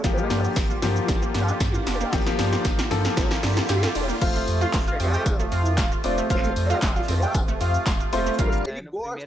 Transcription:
Already playing: riser
0.04 G1 D3 F3 G3 A#3 F4 G4, kick, snare, closed hi-hat, shaker
0.18 F3 A#3 G4, shaker
0.30 G2 D4, snare, open hi-hat, tambourine, shaker
0.44 shaker
0.56 G1 G4, kick, snare, closed hi-hat, tambourine, shaker
0.70 F4, shaker
0.82 G2 F3 A#3 G4, snare, open hi-hat, tambourine, shaker
0.96 shaker
1.08 G1 G3, kick, snare, closed hi-hat, tambourine, shaker
1.22 A#3, shaker
1.34 G2 D4, snare, open hi-hat, tambourine, shaker
1.48 shaker
1.60 G2 G4, kick, snare, closed hi-hat, tambourine, shaker
1.74 F4, shaker
1.87 F1 D4, snare, open hi-hat, tambourine, shaker
2.01 A#3, shaker
2.13 G1 F3 G3 A#3 G4, kick, snare, closed hi-hat, tambourine, shaker
2.26 F3 A#3 G4, snare, shaker
2.39 G2 D4, snare, open hi-hat, tambourine, shaker
2.53 snare, shaker
2.65 G1 G4, kick, snare, closed hi-hat, tambourine, shaker
2.79 F4, snare, shaker
2.91 G2 F3 A#3 A4, snare, open hi-hat, tambourine, shaker
3.05 snare, shaker
3.17 G1 G3, kick, snare, closed hi-hat, tambourine, shaker
3.31 A#3, snare, shaker
3.43 G2 D4, snare, open hi-hat, shaker
3.57 snare, shaker
3.69 G2 G4, snare, closed hi-hat, tambourine, shaker
3.83 F4, snare, shaker
3.95 E1 D4, open hi-hat, tambourine, shaker
4.09 A#3, shaker
4.21 F1 C3 F3 A3 C4 F4 C5 F5, kick, closed hi-hat, crash, tambourine, shaker
4.35 F1 A3, shaker
4.48 F2, open hi-hat, tambourine, shaker
4.61 F4 F5, shaker
4.74 F1 F5, kick, snare, clap, closed hi-hat, tambourine, shaker
4.87 F4 F5, shaker
5.00 F2 C4, open hi-hat, tambourine, shaker
5.14 G5, shaker
5.26 F1 F3, kick, closed hi-hat, tambourine, shaker
5.40 F1 A3, shaker
5.52 F2 C4 F5, open hi-hat, shaker
5.66 shaker
5.78 D1 F5, kick, snare, clap, closed hi-hat, tambourine, shaker
5.92 F4, shaker
6.04 E1 A3 C4 F4 C5 D5, open hi-hat, tambourine, shaker
6.18 A3, shaker
6.30 F1 F3 A3 C4 F4 C5 F5, kick, closed hi-hat, tambourine, shaker
6.44 F1 A3, shaker
6.56 F2, open hi-hat, tambourine, shaker
6.70 F4 F5, shaker
6.82 F1 F5, kick, snare, clap, closed hi-hat, tambourine, shaker
6.96 F4 F5, shaker
7.08 F2 C4, open hi-hat, tambourine, shaker
7.22 G5, shaker
7.34 F1 F3, kick, closed hi-hat, tambourine, shaker
7.48 F1 A3, shaker
7.60 F2 C4 F5, open hi-hat, shaker
7.74 shaker
7.86 E1 F5, kick, snare, clap, closed hi-hat, tambourine, shaker
8.00 F4, shaker
8.12 F1 A3 C4 F4 C5, open hi-hat, tambourine, shaker
8.26 A3, shaker
8.39 G1 D3 G3 A#3 D4 F4 A#4 F5, kick, closed hi-hat, tambourine, shaker
8.53 G1 A#3, shaker

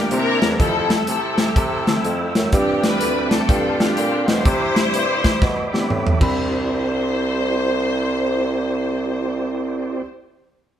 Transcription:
Already playing: G3 F4 G4 A#4 F5 G5 D6
0.11 C3 A#3 C4 D4 E4 G4 A#4 C5 E5 A#5, closed hi-hat
0.42 E2, snare, closed hi-hat
0.59 F2 F3 A3 C4 E4 G4 A4 E5 G5 E6, kick, closed hi-hat
0.90 snare, closed hi-hat
1.07 C3 C4 E4 A4, closed hi-hat
1.38 snare, closed hi-hat
1.47 G4
1.56 C3 C4 E4 A4, kick, closed hi-hat
1.87 F3 A3 C4 E4 A4, snare, closed hi-hat
2.05 F2, closed hi-hat
2.35 F#2, snare, closed hi-hat
2.52 G2 G3 C4 D4 F4 G4 D6, kick, closed hi-hat
2.84 D4 F4 B4, snare, closed hi-hat
3.01 D2, closed hi-hat
3.31 C4 F4 A4, snare, closed hi-hat
3.48 G2 A3 C4 D4 F4 G4 A4 F5 C6, kick, closed hi-hat
3.80 A3 C4 D4 F4 F#4 G4, snare, closed hi-hat
3.86 G4
3.97 A#2, closed hi-hat
4.28 B2 E4 G4 C5, snare, closed hi-hat
4.45 C3 G3 C4 D4 E4 G4 D5 E5 B5 D6, kick, closed hi-hat
4.76 snare, closed hi-hat
4.94 G2, closed hi-hat
5.24 kick, snare, closed hi-hat
5.42 B2, kick, snare
5.73 B3 C4 D4 E4 G4, snare
5.90 A2, mid tom
6.07 floor tom
6.19 C2 C4 D4 E4 G4 C5 D5, kick, crash
6.23 B5

